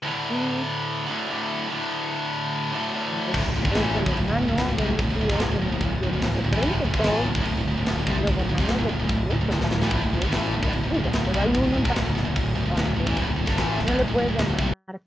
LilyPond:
<<
  \new Staff \with { instrumentName = "Distorted electric guitar" } { \clef bass \time 4/4 \key c \dorian \tempo 4 = 146 <d, a, d>2~ <d, a, d>8 <d, a, d>8 <d, a, d>4 | <d, a, d>2~ <d, a, d>8 <d, a, d>8 <d, a, d>4 | <d, a,>16 <d, a,>16 <d, a,>16 <g, d>16 <a, e a>8 <d, a,>16 <d, a,>16 <d, a,>16 <d, a,>16 <d, a,>16 <d, a,>16 <d, a,>16 <d, a,>16 <c g>16 <d, a,>16 | <d, a,>16 <d, a,>16 <d, a,>16 <f, c>16 <d, a,>16 <d, a,>16 <d, a,>16 <d, a,>16 <d, a,>8 <d, a,>16 <d, a,>16 <d, a,>16 <d, a,>16 <d, a,>16 <a, e>16 |
<d, a,>16 <d, a,>16 <d, a,>16 <g, d>16 <a, e a>8 <d, a,>16 <d, a,>16 <d, a,>16 <d, a,>16 <d, a,>16 <d, a,>16 <d, a,>16 <d, a,>16 <c g>16 <d, a,>16 | <d, a,>16 <d, a,>16 <d, a,>16 <f, c>16 <d, a,>16 <d, a,>16 <d, a,>16 <d, a,>16 <d, a,>8 <d, a,>16 <d, a,>16 <d, a,>16 <d, a,>16 <d, a,>16 <a, e>16 | <d, a,>16 <d, a,>16 <d, a,>16 <g, d>16 <a, e a>8 <d, a,>16 <d, a,>16 <d, a,>16 <d, a,>16 <d, a,>16 <d, a,>16 <d, a,>16 <d, a,>16 <c g>16 <d, a,>16 | <d, a,>16 <d, a,>16 <d, a,>16 <f, c>16 <d, a,>16 <d, a,>16 <d, a,>16 <d, a,>16 <d, a,>8 <d, a,>16 <d, a,>16 <d, a,>16 <d, a,>16 <d, a,>16 <a, e>16 |
<d, a,>16 <d, a,>16 <d, a,>16 <g, d>16 <a, e a>8 <d, a,>16 <d, a,>16 <d, a,>16 <d, a,>16 <d, a,>16 <d, a,>16 <d, a,>16 <d, a,>16 <c g>16 <d, a,>16 | }
  \new Staff \with { instrumentName = "Fingered electric bass" } { \clef bass \time 4/4 \key c \dorian r1 | r1 | d,,16 d,,16 d,,16 g,,16 a,,8 d,,16 d,,16 d,,16 d,,16 d,,16 d,,16 d,,16 d,,16 c,16 d,,16 | d,,16 d,,16 d,,16 f,,16 d,,16 d,,16 d,,16 d,,16 d,,8 d,,16 d,,16 d,,16 d,,16 d,,16 a,,16 |
d,,16 d,,16 d,,16 g,,16 a,,8 d,,16 d,,16 d,,16 d,,16 d,,16 d,,16 d,,16 d,,16 c,16 d,,16 | d,,16 d,,16 d,,16 f,,16 d,,16 d,,16 d,,16 d,,16 d,,8 d,,16 d,,16 d,,16 d,,16 d,,16 a,,16 | d,,16 d,,16 d,,16 g,,16 a,,8 d,,16 d,,16 d,,16 d,,16 d,,16 d,,16 d,,16 d,,16 c,16 d,,16 | d,,16 d,,16 d,,16 f,,16 d,,16 d,,16 d,,16 d,,16 d,,8 d,,16 d,,16 d,,16 d,,16 d,,16 a,,16 |
d,,16 d,,16 d,,16 g,,16 a,,8 d,,16 d,,16 d,,16 d,,16 d,,16 d,,16 d,,16 d,,16 c,16 d,,16 | }
  \new DrumStaff \with { instrumentName = "Drums" } \drummode { \time 4/4 r4 r4 r4 r4 | r4 r4 r4 r4 | <cymc bd>8. bd16 <cymc sn>8. bd16 cymc4 <cymc sn>8 bd8 | <cymc bd>8. <bd sn>16 <cymc sn>4 <cymc bd>4 <cymc sn>8. bd16 |
<cymc bd>8. bd16 <cymc sn>8. bd16 cymc4 <cymc sn>8 bd8 | <cymc bd>8. <bd sn>16 <cymc sn>4 <cymc bd>4 sn16 sn16 sn16 sn16 | <cymc bd>8. bd16 <cymc sn>8. bd16 cymc4 <cymc sn>8 bd8 | <cymc bd>8. bd16 <cymc sn>8 sn8 <cymc bd>4 <cymc sn>8. bd16 |
<cymc bd>8. <bd sn>16 <cymc sn>8 sn16 bd16 cymc4 <cymc sn>8 bd8 | }
>>